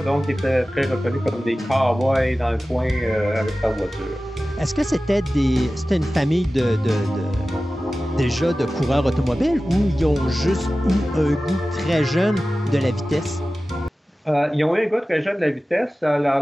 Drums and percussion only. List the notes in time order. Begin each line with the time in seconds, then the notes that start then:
0.24 ride
0.38 ride
0.83 hi-hat pedal, ride
1.28 ride
1.58 snare
1.71 hi-hat pedal, ride
2.01 ride
2.15 ride
2.60 hi-hat pedal, ride
2.90 kick, ride
3.34 snare
3.48 hi-hat pedal, ride
3.78 ride
3.92 ride
4.37 hi-hat pedal, ride
4.67 ride
4.82 ride
5.26 hi-hat pedal, ride
5.56 snare, ride
6.01 snare
6.15 hi-hat pedal, ride
6.44 kick, ride
6.58 ride
6.88 snare, ride
7.04 hi-hat pedal
7.33 kick, ride
7.48 ride
7.92 hi-hat pedal, ride
8.22 ride
8.37 ride
8.68 snare, ride
8.82 hi-hat pedal, ride
9.12 ride
9.26 ride
9.71 snare, hi-hat pedal, ride
10.01 kick, ride
10.16 ride
10.46 snare
10.61 hi-hat pedal, ride
10.89 snare, ride
11.48 hi-hat pedal, ride
11.78 snare
11.92 ride
12.37 hi-hat pedal, ride
12.66 ride
12.81 ride
13.11 snare, ride
13.25 hi-hat pedal, ride
13.55 ride
13.69 ride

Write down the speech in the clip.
Donc, il était très reconnu comme des cowboys dans le coin euh, avec leur voiture. Est-ce que c'était des c'était une famille de, de, déjà de coureurs automobiles ou ils ont juste eu un goût très jeune de la vitesse? Euh, ils ont eu un goût très jeune de la vitesse.